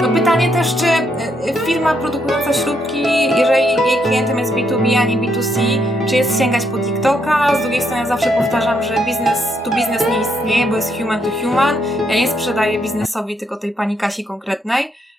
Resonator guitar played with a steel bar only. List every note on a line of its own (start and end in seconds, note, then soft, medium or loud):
0.00 1.05 F#4 medium
1.56 2.31 B4 medium
2.28 3.05 D5 loud
3.04 3.30 E5 loud
3.31 3.79 E5 medium
3.78 4.06 B4 medium
4.05 5.22 A4 medium
7.48 8.22 D5 medium
8.22 8.94 E5 loud
8.96 9.25 G#5 loud
9.26 9.70 G#5 medium
9.72 10.02 E5 loud
10.00 11.18 B4 medium